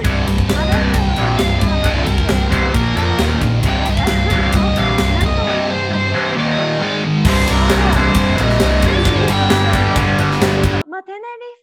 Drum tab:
CC |----------------|----------------|----------------|----------------|
RD |x-x-x-x-x-x-x-x-|x-x-x-x-x-x-x-x-|x-x-x-x-x-x-x-x-|----------------|
SD |----o-------o---|----o-------o---|----o-------o---|----------------|
BD |o--o--o-o-----o-|o--o--o-o-----o-|o--o--o-o-----o-|----------------|

CC |x---------------|----------------|
RD |--x-x-x-x-x-x-x-|x-x-x-x-x-x-x-x-|
SD |----o------oo---|----o------oo---|
BD |o-----o-o-----o-|o-----o-o-----o-|